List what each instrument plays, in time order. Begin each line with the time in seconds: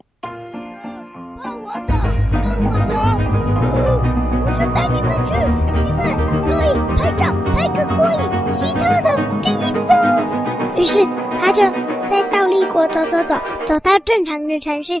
1.89 detuned saw bass G#1, analog synth bass G#2, cello section G#2, synth drone D#3 B3 G#4 D#5, viola section B3 D#4, taiko
2.04 analog synth bass G#2, cello section G#2, viola section D#3 G#3
2.18 analog synth bass G#2
2.31 analog synth bass G#2, cello section G#2, viola section B3 D#4
2.45 analog synth bass G#3
2.60 cello section G#2, analog synth bass G#3, viola section G#3 B3
2.74 analog synth bass G#2, cello section G#2, viola section B3 D#4, felt piano D#6
2.89 cello section G#2, viola section D#3 G#3, analog synth bass G#3
3.03 cello section G#2, analog synth bass G#2, viola section G#3 B3
3.17 analog synth bass G#2, cello section G#2, viola section B3 D#4, taiko
3.32 analog synth bass G#2, cello section G#2, viola section D#3 G#3
3.45 analog synth bass G#2, cello section G#2, viola section G#3 B3
3.60 detuned saw bass B1, analog synth bass B2, cello section B2, viola section B3 D#4, synth drone F#4
3.75 analog synth bass B2, cello section B2, viola section D#3 F#3
3.88 analog synth bass B2
4.02 analog synth bass B2, cello section B2, viola section B3 D#4
4.16 analog synth bass B3
4.31 cello section B2, viola section F#3 B3, analog synth bass B3
4.45 analog synth bass B2, cello section B2, viola section B3 D#4, felt piano F#5 F#6
4.60 cello section B2, viola section D#3 F#3, analog synth bass B3
4.74 analog synth bass B2, cello section B2, viola section F#3 B3
4.89 analog synth bass B2, cello section B2, viola section B3 D#4
5.03 cello section B2, analog synth bass B2, viola section D#3 F#3
5.17 analog synth bass B2, cello section B2, viola section F#3 B3
5.31 detuned saw bass D#1, analog synth bass D#2, cello section D#2, viola section A#3 G4, synth drone A#3 G4, taiko
5.46 analog synth bass D#2, cello section D#2, viola section D#3 A#3
5.60 analog synth bass D#2
5.74 analog synth bass D#2, cello section D#2, viola section A#3 G4
5.89 analog synth bass D#3
6.03 cello section D#2, analog synth bass D#3, viola section G3 D#4
6.17 analog synth bass D#2, cello section D#2, viola section A#3 G4
6.32 cello section D#2, analog synth bass D#3, viola section D#3 A#3
6.46 analog synth bass D#2, cello section D#2, viola section G3 D#4
6.59 analog synth bass D#2, cello section D#2, viola section A#3 G4
6.74 analog synth bass D#2, cello section D#2, viola section D#3 A#3
6.88 analog synth bass D#2, cello section D#2, viola section G3 D#4
7.03 detuned saw bass F#1, analog synth bass F#2, cello section F#2, synth drone C#3 F#4 F#5, viola section A#3 F#4
7.17 analog synth bass F#2, cello section F#2, viola section C#3 A#3
7.32 analog synth bass F#2
7.46 cello section F#2, analog synth bass F#2, viola section A#3 F#4
7.60 analog synth bass F#3
7.74 cello section F#2, analog synth bass F#3, viola section F#3 C#4
7.89 cello section F#2, analog synth bass F#2, viola section A#3 F#4, felt piano D#6
8.03 cello section F#2, viola section C#3 A#3, analog synth bass F#3
8.18 analog synth bass F#2, cello section F#2, viola section F#3 C#4
8.32 analog synth bass F#2, cello section F#2, viola section A#3 F#4
8.46 analog synth bass F#2, cello section F#2, viola section C#3 A#3
8.61 analog synth bass F#2, cello section F#2, viola section F#3 C#4
8.74 detuned saw bass G#1, analog synth bass G#2, cello section G#2, synth drone D#3 B3 G#4 D#5, viola section B3 D#4, taiko
8.89 analog synth bass G#2, cello section G#2, viola section D#3 G#3
9.03 analog synth bass G#2, felt piano C#5 C#6
9.17 analog synth bass G#2, cello section G#2, viola section B3 D#4
9.32 analog synth bass G#3
9.46 cello section G#2, analog synth bass G#3, viola section G#3 B3
9.60 cello section G#2, analog synth bass G#2, viola section B3 D#4
9.75 cello section G#2, viola section D#3 G#3, analog synth bass G#3
9.88 analog synth bass G#2, cello section G#2, viola section G#3 B3
10.03 analog synth bass G#2, cello section G#2, viola section B3 D#4
10.17 cello section G#2, analog synth bass G#2, viola section D#3 G#3, felt piano G#5
10.31 analog synth bass G#2, cello section G#2, viola section G#3 B3
10.45 detuned saw bass B1, analog synth bass B2, cello section B2, viola section B3 D#4, synth drone F#4
10.60 analog synth bass B2, cello section B2, viola section D#3 F#3
10.75 analog synth bass B2
10.88 cello section B2, analog synth bass B2, viola section B3 D#4
11.03 analog synth bass B3
11.17 cello section B2, viola section F#3 B3, analog synth bass B3
11.31 analog synth bass B2, cello section B2, viola section B3 D#4, felt piano B4 B5
11.45 cello section B2, viola section D#3 F#3, analog synth bass B3
11.59 analog synth bass B2, cello section B2, viola section F#3 B3
11.74 analog synth bass B2, cello section B2, viola section B3 D#4
11.88 cello section B2, analog synth bass B2, viola section D#3 F#3
12.02 analog synth bass B2, cello section B2, viola section F#3 B3
12.17 detuned saw bass D#1, analog synth bass D#2, cello section D#2, synth drone A#2 G4, viola section A#3 G4, taiko
12.31 analog synth bass D#2, cello section D#2, viola section D#3 A#3
12.46 analog synth bass D#2, felt piano A#5
12.59 analog synth bass D#2, cello section D#2, viola section A#3 G4
12.74 analog synth bass D#3
12.89 cello section D#2, analog synth bass D#3, viola section G3 D#4
13.02 analog synth bass D#2, cello section D#2, viola section A#3 G4
13.17 cello section D#2, analog synth bass D#3, viola section D#3 A#3
13.32 analog synth bass D#2, cello section D#2, viola section G3 D#4, felt piano B5
13.45 analog synth bass D#2, cello section D#2, viola section A#3 G4
13.60 analog synth bass D#2, cello section D#2, viola section D#3 A#3